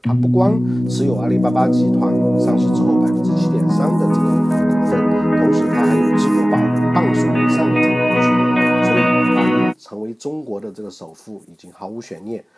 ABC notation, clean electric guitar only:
X:1
M:4/4
L:1/8
Q:1/4=74
K:B
V:1 name="Clean electric guitar"
B,, F, B, D B, D B, F, | E, G, B, D B, D B, G, | B,, F, B, D B, D B, F, |]